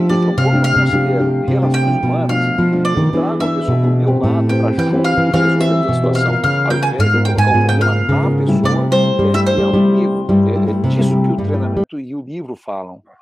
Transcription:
Already playing: nylon-string guitar F3
0.09 nylon-string guitar A3 D4 G4, mandolin D5
0.37 nylon-string guitar C3, mandolin F5
0.52 nylon-string guitar A3 D4 G4
0.64 mandolin F5
0.76 nylon-string guitar C3
0.93 nylon-string guitar C3 F3 A3 D4 G4
1.19 nylon-string guitar A3 D4 G4
1.48 nylon-string guitar C3
1.62 nylon-string guitar A3 D4 G4
1.74 mandolin G5
1.87 nylon-string guitar F3 A3 D4
2.03 nylon-string guitar B2
2.29 nylon-string guitar F3 A3 D4, mandolin F5
2.58 nylon-string guitar B2 F3
2.72 nylon-string guitar F3 A3 D4
2.85 mandolin D5
2.97 nylon-string guitar D#3
3.13 nylon-string guitar E3 B3 D4 G#4
3.39 nylon-string guitar B3 D4 G#4, mandolin E5
3.68 nylon-string guitar B2
3.83 nylon-string guitar B3 D4 G#4
4.07 nylon-string guitar C4 G4 B4
4.24 nylon-string guitar A2 A3
4.49 nylon-string guitar C4 G4 B4, mandolin G5
4.78 nylon-string guitar E3, mandolin G5
4.93 nylon-string guitar C4 G4 B4
5.04 mandolin F5
5.18 nylon-string guitar E3
5.33 nylon-string guitar E3 A3 C4 G4 B4, mandolin F5
5.59 nylon-string guitar C4 G4 B4, mandolin E5
5.88 nylon-string guitar B2 E3
6.03 nylon-string guitar C4 G4 B4
6.15 mandolin F5
6.27 nylon-string guitar B3 F4 A#4
6.43 nylon-string guitar C#3, mandolin F5
6.69 nylon-string guitar B3 F4 A#4, mandolin G5
6.83 mandolin G#5
6.98 nylon-string guitar G#2, mandolin F5
7.13 nylon-string guitar B3 F4 A#4
7.25 mandolin G5
7.37 nylon-string guitar G#2, mandolin G#5
7.53 nylon-string guitar G#2 C#3 B3 F4 A#4
7.69 mandolin G5
7.80 nylon-string guitar B3 F4 A#4, mandolin F5
8.09 nylon-string guitar G#2 C#3
8.23 nylon-string guitar B3 F4 A#4
8.47 nylon-string guitar G3 A3 E4
8.63 nylon-string guitar C3, mandolin D5
8.90 nylon-string guitar G3 A3 E4, mandolin C5
9.19 nylon-string guitar G2 G3
9.33 nylon-string guitar G3 A3 E4, mandolin E5
9.46 mandolin C5
9.58 nylon-string guitar G3
9.73 nylon-string guitar C3 G3 A3 E4
10.29 nylon-string guitar G2 G3 A3 E4
10.55 nylon-string guitar G3 A3 E4
10.68 nylon-string guitar G3 A3 E4
10.84 nylon-string guitar C3
10.98 nylon-string guitar G3 A3 E4
11.10 nylon-string guitar G3 A3 E4
11.38 nylon-string guitar G2 G3
11.53 nylon-string guitar G3 A3 E4
11.77 nylon-string guitar G3

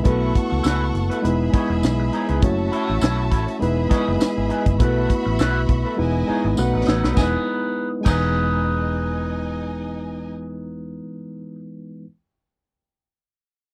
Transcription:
0.03 fingered electric bass B1, tine electric piano A3 B3 E4 F#4 B4, clean electric guitar E4 A4 B4, violin section A4 F#5 C#6, kick, closed hi-hat
0.35 kick, closed hi-hat
0.50 fingered electric bass C#2, muted clean electric guitar stroke
0.63 fingered electric bass C#2, clean electric guitar E4 A4 B4, snare, closed hi-hat, tambourine
0.94 fingered electric bass F#1, muted clean electric guitar stroke, closed hi-hat
1.10 clean electric guitar E4 A4 B4, closed hi-hat
1.22 fingered electric bass E1, tine electric piano G#3 B3 D#4 E4 B4, violin section G#4 E5 B5, muted clean electric guitar stroke, closed hi-hat
1.52 tine electric piano G#3 B3 E4 B4 D#5, clean electric guitar D#4 G#4 C#5, muted fingered electric bass stroke, kick, closed hi-hat
1.70 fingered electric bass E1, muted clean electric guitar stroke
1.83 fingered electric bass B1, muted clean electric guitar stroke, snare, closed hi-hat, tambourine
2.00 muted clean electric guitar stroke
2.13 clean electric guitar D#4 G#4 C#5, closed hi-hat
2.28 fingered electric bass C#2, clean electric guitar D#4 G#4 B4, closed hi-hat
2.41 fingered electric bass F#1, tine electric piano A3 C#4 E4 F#4 C#5, violin section F#4 E5 A5, kick, closed hi-hat
2.72 clean electric guitar E4 A4 C#5, closed hi-hat
2.89 fingered electric bass A1
3.01 fingered electric bass B1, clean electric guitar E4 A4 C#5, snare, closed hi-hat, tambourine
3.17 muted clean electric guitar stroke
3.31 fingered electric bass A1, clean electric guitar E4 A4 C#5, kick, closed hi-hat
3.47 muted clean electric guitar stroke, closed hi-hat
3.60 fingered electric bass E1, tine electric piano G#3 B3 D#4 E4 B4, violin section G#4 E5 B5, muted clean electric guitar stroke, closed hi-hat
3.77 muted clean electric guitar stroke
3.90 tine electric piano G#3 B3 E4 B4 D#5, clean electric guitar D#4 G#4 C#5, kick, snare, closed hi-hat
4.07 fingered electric bass F#1, muted clean electric guitar stroke
4.20 muted clean electric guitar stroke, snare, closed hi-hat, tambourine
4.38 fingered electric bass G#1
4.50 clean electric guitar D#4 G#4 B4, closed hi-hat
4.66 fingered electric bass F#1, muted clean electric guitar stroke, kick, closed hi-hat
4.79 fingered electric bass B1, tine electric piano A3 B3 E4 F#4 B4, clean electric guitar E4 A4 B4, violin section F#4 E5 B5, kick, closed hi-hat
5.10 kick, closed hi-hat
5.26 fingered electric bass A1, muted clean electric guitar stroke
5.39 fingered electric bass B1, clean electric guitar E4 A4 B4, snare, closed hi-hat, tambourine
5.69 fingered electric bass B1, muted clean electric guitar stroke, kick, closed hi-hat
5.85 clean electric guitar E4 A4 B4
5.97 fingered electric bass E1, tine electric piano G#3 B3 D#4 E4 B4, violin section E4 D#5 G#5, muted clean electric guitar stroke
6.27 tine electric piano G#3 B3 D#4 E4 B4, clean electric guitar D#4 G#4 C#5, muted fingered electric bass stroke
6.44 fingered electric bass G#1, muted clean electric guitar stroke
6.56 fingered electric bass B1, tine electric piano A3 B3 C#4 F#4 B4, violin section D#4 B4 F#5, muted clean electric guitar stroke, tambourine
6.64 tine electric piano D#4
6.74 fingered electric bass A1, muted clean electric guitar stroke
6.87 fingered electric bass A1, clean electric guitar D#4 A4 C#5, snare
7.04 fingered electric bass B1, clean electric guitar D#4 A4 B4, snare
7.12 tine electric piano G#3 B3, clean electric guitar D#4, violin section E4 D#5 G#5
7.17 fingered electric bass E1, tine electric piano D#4 E4, clean electric guitar G#4, kick, snare, tambourine
7.21 clean electric guitar B4, tine electric piano B4
8.01 tine electric piano G#3 B3, violin section D#4 D#5 G#5, clean electric guitar D#4
8.06 fingered electric bass E1, tine electric piano E3 D#4, clean electric guitar G#4, kick, crash, tambourine
8.10 clean electric guitar B4, tine electric piano B4

